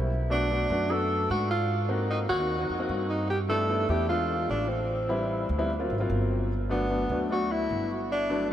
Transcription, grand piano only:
0.30 0.44 A3 medium
0.30 0.44 B3 medium
0.30 0.44 D4 medium
0.30 0.44 F#4 medium
0.51 0.64 A3 medium
0.51 0.64 B3 medium
0.51 0.64 D4 medium
0.51 0.64 F#4 medium
0.70 0.84 A3 medium
0.70 0.84 B3 medium
0.70 0.84 D4 medium
0.70 0.84 F#4 medium
0.90 1.46 A3 medium
0.90 1.46 B3 medium
0.90 1.46 D4 medium
0.90 1.46 F#4 medium
1.88 2.24 A#3 medium
1.88 2.24 C4 medium
1.88 2.24 D#4 medium
1.88 2.24 F#4 medium
2.39 2.53 A#3 medium
2.39 2.53 C4 medium
2.39 2.54 D#4 medium
2.39 2.54 F#4 medium
2.59 2.73 A#3 medium
2.59 2.73 C4 medium
2.59 2.73 D#4 medium
2.59 2.74 F#4 medium
2.79 3.28 A#3 medium
2.79 3.29 C4 medium
2.79 3.29 D#4 medium
2.79 3.29 F#4 medium
3.49 3.63 A3 medium
3.49 3.63 B3 medium
3.49 3.63 D4 medium
3.49 3.64 E4 medium
3.69 3.83 A3 medium
3.69 3.83 B3 medium
3.69 3.84 D4 medium
3.69 3.84 E4 medium
3.89 4.03 A3 medium
3.89 4.03 B3 medium
3.89 4.04 D4 medium
3.89 4.04 E4 medium
4.09 4.65 G#3 medium
4.09 4.66 B3 medium
4.09 4.66 D4 medium
4.09 4.66 F4 medium
5.09 5.44 G3 medium
5.09 5.45 C4 medium
5.09 5.45 E4 medium
5.09 5.44 B4 medium
5.59 5.69 G3 medium
5.59 5.69 B3 medium
5.59 5.69 C4 medium
5.59 5.69 E4 medium
5.79 5.94 F#3 medium
5.79 5.93 A#3 medium
5.79 5.94 C4 medium
5.79 5.94 F4 medium
5.99 6.49 F#3 medium
5.99 6.49 A#3 medium
5.99 6.49 C4 medium
5.99 6.49 F4 medium
6.69 6.83 F#3 medium
6.69 6.84 A3 medium
6.69 6.84 B3 medium
6.69 6.84 D4 medium
6.90 7.04 F#3 medium
6.90 7.04 A3 medium
6.90 7.04 B3 medium
6.90 7.04 D4 medium
7.10 7.24 F#3 medium
7.10 7.24 A3 medium
7.10 7.24 B3 medium
7.10 7.24 D4 medium
7.30 7.86 F#3 medium
7.30 7.86 A3 medium
7.30 7.86 B3 medium
7.30 7.86 D4 medium
8.30 8.52 F#3 medium
8.30 8.52 A3 medium
8.30 8.52 B3 medium
8.30 8.52 D4 medium

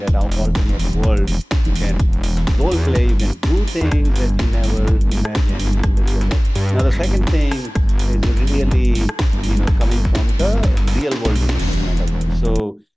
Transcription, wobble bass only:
0.08 0.54 E1 medium
0.55 0.91 E1 loud
0.93 1.26 E1 medium
1.28 1.39 E1 loud
1.65 1.98 E1 medium
2.00 2.46 E1 medium
2.47 2.70 E1 loud
2.71 2.94 E2 loud
2.96 3.31 G1 loud
3.81 3.90 E2 medium
3.92 4.38 G1 medium
4.39 4.75 G1 medium
4.77 5.10 G1 loud
5.12 5.23 G1 medium
5.49 5.82 G1 medium
5.83 6.30 G1 loud
6.55 6.91 G2 loud
6.93 7.26 G1 loud
7.75 8.22 G1 loud
8.23 8.59 G1 loud
8.61 8.94 G1 loud
8.95 9.07 G1 loud
9.33 9.66 G1 loud
9.67 10.14 G1 loud
10.39 10.62 G1 medium
10.63 10.99 G1 loud
11.25 11.58 B1 medium
11.59 12.60 E1 medium

